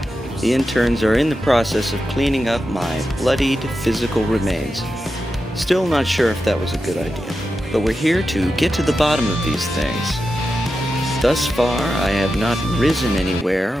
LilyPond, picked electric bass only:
\new Staff \with { instrumentName = "Picked electric bass" } { \clef bass \time 4/4 \key bes \lydian \tempo 4 = 107 c,,16 r16 c,,16 r16 c,8 c,,8 r8 g,,4. | c,,16 r16 c,,16 r16 c,8 c,,8 r8 g,,4. | bes,,16 r16 bes,,16 r16 bes,,8 bes,,8 r8 f,,4. | g,,16 r16 g,,16 r16 g,8 g,,8 r8 d,,4. |
bes,,8 bes,,8 f,8 g,8 bes,,8 bes,,8 c,4 | d,8 bes,,4 g,,8 bes,,8 bes,,8 c,8 e,8 | }